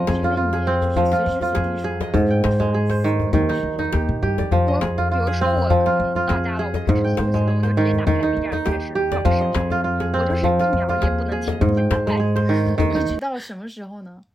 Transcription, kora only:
Already playing: F3 G4 D#5
0.08 G#4
0.24 F4
0.37 F4
0.53 G#4
0.67 C4
0.97 F3
1.13 F4
1.42 F4
1.54 G#4
1.84 G#4
2.01 D#5
2.14 G#2
2.30 G5
2.44 C5
2.60 G#3
2.74 G#4
2.90 C5
3.04 D#3
3.34 D#3
3.49 D#4
3.79 D#4
3.93 G4
4.23 G4
4.39 D5
4.52 F3
4.68 D#5
4.82 G#4
4.98 F4
5.11 F4
5.28 G#4
5.41 C4
5.70 F3
5.86 F4
6.16 F4
6.30 G#4
6.59 G#4
6.75 D#5
6.89 G#2
7.04 G5
7.18 C5
7.34 G#3
7.47 G#4
7.63 C5
7.77 D#3
8.07 D#3
8.23 D#4
8.53 D#4
8.66 G4
8.95 G4
9.12 D5
9.25 F3
9.41 D#5
9.55 G#4
9.71 F4
9.84 F4
10.00 G#4
10.14 C4
10.44 F3
10.60 F4
10.89 F4
11.03 G#4
11.32 G#4
11.48 D#5
11.61 G#2
11.77 G5
11.91 C5
12.07 G#3
12.20 G#4
12.36 C5
12.49 D#3
12.78 D#3
12.95 D#4

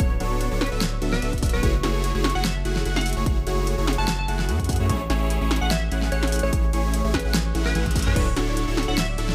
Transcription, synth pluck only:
0.61 B4
1.12 B4
1.53 B4
2.35 F#5
2.45 E5
2.96 F#5
3.98 A5
4.08 A5
4.19 A5
5.61 F#5
5.71 E5
6.12 C#5
6.43 C#5
6.53 C#5
7.14 B4
7.66 B4
8.06 B4
8.88 F#5
8.98 E5

